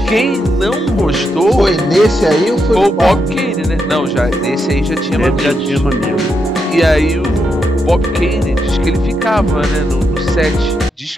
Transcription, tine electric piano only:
0.00 0.21 G#3 medium
0.00 0.19 C#4 medium
0.00 0.21 E4 medium
0.00 0.20 F4 medium
0.00 0.20 A#4 loud
0.00 0.21 C#5 medium
0.00 0.21 G#5 medium
0.00 0.21 A#5 medium
0.08 0.33 F5 medium
0.17 0.84 F#3 medium
0.17 0.84 C#4 medium
0.17 0.85 F4 medium
0.17 0.27 A4 medium
0.28 0.89 A#4 loud
0.97 1.63 F#3 medium
0.97 1.64 C#4 medium
0.97 1.64 F4 medium
0.97 1.65 G#4 medium
1.77 2.04 F#3 medium
1.77 2.04 C#4 medium
1.77 2.05 F4 medium
1.77 2.06 C#5 medium
1.77 2.03 F5 medium
2.03 2.48 G#3 medium
2.03 2.12 C#4 medium
2.03 2.50 F4 medium
2.03 2.50 A#4 loud
2.03 2.30 G#5 medium
2.11 2.52 D4 medium
2.56 3.01 F#3 medium
2.56 3.02 C#4 medium
2.56 3.02 D#4 medium
2.56 3.03 A#4 loud
3.09 3.18 F3 medium
3.09 3.76 C#4 medium
3.09 3.77 D#4 medium
3.09 3.78 A#4 medium
3.16 3.79 F#3 medium
3.89 4.41 F#3 medium
3.89 4.42 C#4 medium
3.89 4.44 D#4 medium
3.89 4.45 F4 medium
4.42 5.08 F#3 medium
4.42 5.09 C#4 medium
4.42 5.10 D#4 medium
4.42 5.10 G#4 loud
5.22 5.88 F#3 medium
5.22 5.31 C4 medium
5.22 5.89 D#4 medium
5.22 5.90 G#4 medium
5.29 5.92 C#4 medium
6.01 6.68 F#3 medium
6.01 6.68 C#4 medium
6.01 6.69 D#4 medium
6.01 6.12 F4 medium
6.01 6.28 F#5 medium
6.12 6.73 F#4 medium
6.30 6.45 F#5 medium
6.30 6.55 G#5 medium
6.45 6.56 F5 medium
6.57 6.71 D#5 medium
6.57 6.81 C#6 medium
6.72 6.97 C#5 medium
6.81 7.26 G#3 medium
6.81 7.27 C#4 medium
6.81 7.27 F4 medium
6.81 6.91 G#4 medium
6.92 7.31 A#4 loud
7.34 8.00 G#3 medium
7.34 8.01 C#4 medium
7.34 8.02 F4 medium
7.34 7.44 A4 medium
7.44 8.06 A#4 medium
8.14 8.68 G#3 medium
8.14 8.67 C#4 medium
8.14 8.68 F4 medium
8.14 8.24 C5 medium
8.24 8.73 C#5 medium
8.67 9.33 F#3 medium
8.67 9.34 C#4 medium
8.67 9.34 F4 medium
8.67 9.35 A#4 loud
9.47 10.13 F#3 medium
9.47 10.13 C#4 medium
9.47 10.14 F4 medium
9.47 10.15 A#4 medium
10.26 10.54 F#3 medium
10.26 10.54 C#4 medium
10.26 10.54 F4 medium
10.26 10.55 A#4 medium
10.53 10.89 G#3 medium
10.53 10.89 D4 medium
10.53 10.89 F4 medium
10.53 10.79 F5 medium
10.57 10.89 A#4 loud
10.81 10.89 F#5 medium

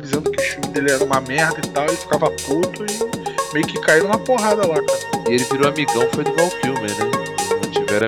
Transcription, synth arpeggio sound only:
0.26 0.31 G#4 medium
0.38 0.50 C#5 loud
0.63 0.72 G#5 medium
0.76 0.84 A#4 medium
1.01 1.06 G#4 medium
1.13 1.25 C#5 loud
1.38 1.47 G#5 medium
1.51 1.59 A#4 medium
1.76 1.81 G#4 medium
1.88 2.00 C#5 loud
2.13 2.22 G#5 medium
2.26 2.34 A#4 medium
2.51 2.56 G#4 medium
2.63 2.75 C#5 loud
2.88 2.97 G#5 medium
3.01 3.09 A#4 medium
3.26 3.31 G#4 medium
3.38 3.50 C#5 loud
3.63 3.72 G#5 medium
3.76 3.84 A#4 medium
4.01 4.06 G#4 medium
4.13 4.25 C#5 loud
4.38 4.47 G#5 medium
4.51 4.59 A#4 medium
4.76 4.81 G#4 medium
4.88 5.00 C#5 loud
5.13 5.22 G#5 medium
5.26 5.34 A#4 medium
5.51 5.56 G#4 medium
5.63 5.75 C#5 medium
5.88 5.97 G#5 medium
6.01 6.09 A#4 medium
6.26 6.31 G#4 medium
6.38 6.50 C#5 loud
6.63 6.72 G#5 medium
6.76 6.84 A#4 medium
7.01 7.06 G#4 medium
7.13 7.25 C#5 loud
7.38 7.47 G#5 medium
7.51 7.59 A#4 medium
7.76 7.81 G#4 medium
7.88 8.00 C#5 loud

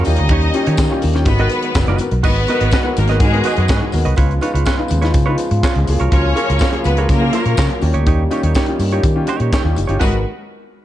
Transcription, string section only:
0.03 0.99 D#4 loud
0.03 1.00 D#5 loud
1.25 1.97 B3 loud
1.25 1.97 B4 loud
2.24 2.93 B3 loud
2.24 2.93 B4 loud
2.97 3.16 A#3 loud
2.97 3.16 A#4 loud
3.20 3.89 G#3 loud
3.20 3.89 G#4 loud
6.12 6.81 C#4 loud
6.12 6.81 C#5 loud
6.85 7.04 B3 medium
6.85 7.04 B4 loud
7.10 7.79 A#3 loud
7.10 7.79 A#4 loud
10.01 10.24 G#3 medium
10.01 10.24 F#4 medium
10.01 10.23 B4 medium

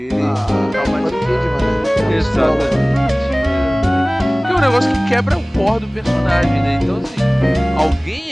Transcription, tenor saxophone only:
0.48 0.70 G3 medium
0.72 0.87 G#3 medium
0.86 1.09 D#3 medium
1.10 1.25 G3 medium
1.23 1.58 G#3 medium
1.59 1.84 G#3 medium
1.83 1.98 A3 medium
1.96 2.17 F#3 medium
2.18 2.36 G#3 medium
2.34 2.71 A#3 medium
2.71 2.95 A#3 medium
2.93 3.08 C#4 medium
3.07 3.28 A#3 medium
3.29 3.45 C4 medium
3.43 3.82 C#4 medium
3.82 4.06 C#4 medium
4.05 4.21 E4 medium
4.19 4.41 C#4 medium
4.42 4.55 D#4 medium
4.55 5.17 D#4 medium
6.05 6.27 B3 medium
6.27 6.43 B3 medium
6.42 6.79 C#4 medium
7.18 7.39 A#3 medium
7.40 7.56 C4 medium
7.54 7.92 C#4 medium

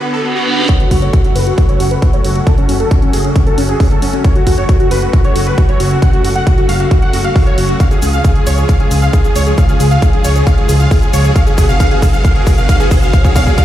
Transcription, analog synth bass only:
0.91 1.08 F#1 loud
1.36 1.53 F#1 medium
1.80 1.97 F#1 medium
2.24 2.42 F#1 medium
2.69 2.86 F#1 loud
3.13 3.31 F#1 medium
3.58 3.75 F#1 medium
4.02 4.19 F#1 medium
4.47 4.64 F#1 loud
4.91 5.08 F#1 medium
5.36 5.53 F#1 medium
5.80 5.97 F#1 medium
6.25 6.42 F#1 loud
6.69 6.86 F#1 loud
7.13 7.31 F#1 medium
7.58 7.75 F#1 medium
8.02 8.19 C#2 loud
8.47 8.64 C#2 medium
8.91 9.08 C#2 medium
9.36 9.53 C#2 medium
9.80 9.97 C#2 loud
10.24 10.42 C#2 medium
10.69 10.86 C#2 loud
11.13 11.31 C#2 medium
11.58 11.75 B1 loud
12.02 12.19 B1 medium
12.47 12.64 B1 medium
12.91 13.08 B1 medium
13.36 13.53 B1 loud

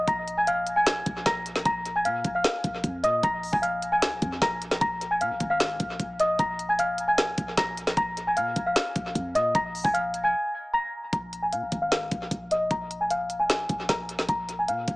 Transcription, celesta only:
0.08 0.36 A#5 medium
0.08 0.36 A#6 medium
0.37 0.47 G#5 medium
0.37 0.47 G#6 medium
0.47 0.75 F5 medium
0.47 0.75 F6 medium
0.76 1.23 G#5 medium
0.76 1.23 G#6 medium
1.26 1.45 A#5 medium
1.26 1.45 A#6 medium
1.66 1.93 A#5 loud
1.66 1.94 A#6 medium
1.96 2.05 G#5 medium
1.96 2.05 G#6 medium
2.05 2.33 F5 medium
2.05 2.33 F6 medium
2.35 3.00 F5 medium
2.35 3.00 F6 medium
3.03 3.22 D#5 medium
3.03 3.23 D#6 medium
3.23 3.51 A#5 loud
3.23 3.52 A#6 medium
3.53 3.62 G#5 medium
3.53 3.62 G#6 medium
3.62 3.90 F5 medium
3.62 3.91 F6 medium
3.92 4.39 G#5 medium
3.92 4.39 G#6 medium
4.42 4.61 A#5 medium
4.42 4.61 A#6 medium
4.81 5.09 A#5 loud
4.81 5.09 A#6 medium
5.11 5.20 G#5 medium
5.11 5.21 G#6 medium
5.21 5.49 F5 medium
5.21 5.49 F6 medium
5.50 6.15 F5 medium
5.50 6.16 F6 medium
6.20 6.38 D#5 medium
6.20 6.39 D#6 medium
6.39 6.67 A#5 medium
6.39 6.67 A#6 medium
6.69 6.78 G#5 medium
6.69 6.79 G#6 medium
6.79 7.07 F5 medium
6.79 7.07 F6 medium
7.08 7.54 G#5 medium
7.08 7.55 G#6 medium
7.57 7.76 A#5 medium
7.57 7.77 A#6 medium
7.97 8.25 A#5 loud
7.97 8.25 A#6 medium
8.27 8.36 G#5 medium
8.27 8.37 G#6 medium
8.37 8.64 F5 medium
8.37 8.65 F6 medium
8.66 9.31 F5 medium
8.66 9.32 F6 medium
9.35 9.54 D#5 medium
9.35 9.54 D#6 medium
9.55 9.83 A#5 medium
9.55 9.83 A#6 medium
9.84 9.94 G#5 medium
9.84 9.94 G#6 medium
9.94 10.22 F5 medium
9.94 10.22 F6 medium
10.24 10.70 G#5 medium
10.24 10.71 G#6 medium
10.73 10.92 A#5 medium
10.73 10.93 A#6 medium
11.13 11.41 A#5 loud
11.13 11.41 A#6 medium
11.42 11.52 G#5 medium
11.42 11.52 G#6 medium
11.53 11.80 F5 medium
11.53 11.81 F6 medium
11.82 12.47 F5 medium
11.82 12.47 F6 medium
12.51 12.70 D#5 medium
12.51 12.70 D#6 medium
12.71 12.99 A#5 medium
12.71 12.99 A#6 medium
13.01 13.10 G#5 medium
13.01 13.10 G#6 medium
13.10 13.38 F5 medium
13.10 13.39 F6 medium
13.39 13.86 G#5 medium
13.39 13.86 G#6 medium
13.89 14.08 A#5 medium
13.89 14.08 A#6 medium
14.29 14.57 A#5 loud
14.29 14.57 A#6 medium
14.59 14.68 G#5 medium
14.59 14.68 G#6 medium
14.68 14.95 F5 medium
14.68 14.95 F6 medium

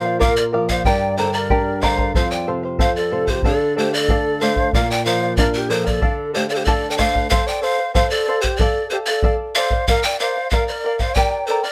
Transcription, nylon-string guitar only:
0.00 0.82 A#2 medium
0.00 0.20 F3 medium
0.21 0.53 F4 medium
0.54 0.85 F3 medium
0.86 2.11 G2 medium
1.19 1.50 D3 medium
1.52 1.82 D4 medium
1.83 2.14 D3 medium
2.16 3.40 F2 medium
2.48 2.79 C3 soft
2.79 3.11 C4 medium
3.12 3.43 C3 medium
3.45 4.70 D3 medium
3.77 4.08 A3 soft
4.11 4.41 A4 medium
4.42 4.72 A3 medium
4.75 5.99 A#2 medium
5.06 5.37 F3 soft
5.38 5.69 D4 medium
5.70 6.01 F3 medium
6.02 7.27 D3 medium
6.36 6.66 A3 medium
6.68 6.98 A4 medium
6.99 7.30 A3 medium

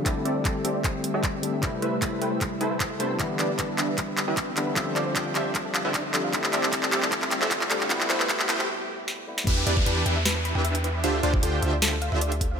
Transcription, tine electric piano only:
0.04 1.40 D3 medium
0.04 1.40 G3 medium
0.04 1.41 A3 medium
0.04 1.41 C4 medium
0.08 1.42 E4 loud
1.42 1.59 D3 medium
1.42 1.59 G3 medium
1.42 1.60 A3 medium
1.42 1.60 C4 medium
1.42 1.60 D4 medium
1.61 2.97 C3 medium
1.61 2.97 G3 medium
1.61 2.98 A3 medium
1.65 2.99 E4 loud
2.99 3.16 C3 medium
2.99 3.16 G3 medium
2.99 3.17 A3 medium
2.99 3.17 B3 medium
2.99 3.17 D4 medium
3.18 4.54 D3 medium
3.18 4.54 E3 medium
3.18 4.55 G3 medium
3.18 4.55 B3 medium
3.18 4.56 E4 loud
4.56 4.73 D3 medium
4.56 4.73 E3 medium
4.56 4.73 G3 medium
4.56 4.74 B3 medium
4.56 4.74 D4 loud
4.74 6.10 D3 medium
4.74 6.11 F3 medium
4.74 6.11 G3 medium
4.74 6.12 C4 medium
4.74 6.12 E5 loud
6.13 6.30 D3 medium
6.13 6.30 F3 medium
6.13 6.30 G3 medium
6.13 6.31 C4 medium
6.13 6.31 D4 loud
6.31 7.67 D3 loud
6.31 7.68 G3 medium
6.31 7.68 A3 medium
6.31 7.69 C4 medium
6.35 7.69 E4 loud
7.70 7.87 D3 medium
7.70 7.87 G3 medium
7.70 7.87 A3 medium
7.70 7.87 C4 medium
7.70 7.88 D4 loud
7.88 9.24 C3 loud
7.88 9.25 G3 medium
7.88 9.25 A3 medium
7.88 9.26 B3 medium
7.88 9.26 E4 loud
9.27 9.44 C3 medium
9.27 9.45 G3 medium
9.27 9.45 A3 medium
9.27 9.45 B3 medium
9.27 9.45 E4 medium

